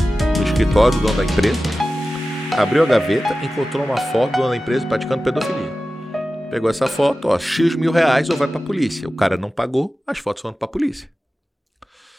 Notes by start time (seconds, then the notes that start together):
Already playing: D#3 F#3 G#3 B3 D#4 F4 G#4 G#5 B5
0.00 D#1
0.19 D#4, kick, closed hi-hat
0.34 A#1 D#3 F#3 A#3 C#4 F4 A#4 C#6, closed hi-hat
0.44 F#4
0.56 D#1, kick, closed hi-hat
0.71 kick
0.92 closed hi-hat
1.08 snare, closed hi-hat
1.28 D#2, snare, closed hi-hat
1.43 snare, closed hi-hat, open hi-hat
1.54 closed hi-hat
1.64 snare, closed hi-hat
1.72 closed hi-hat
1.78 D#3 A#3 C#4 F#4 G#5, downlifter
2.52 F#5, cross-stick
2.89 D#5
3.25 G#5
3.97 F#5, cross-stick
4.34 F#5
4.68 D#3 G#3 B3 F#4
5.36 D#5
5.41 C#5, cross-stick
6.14 D#5
6.86 cross-stick
7.57 D#3 B3 C#4
7.61 F4
8.31 cross-stick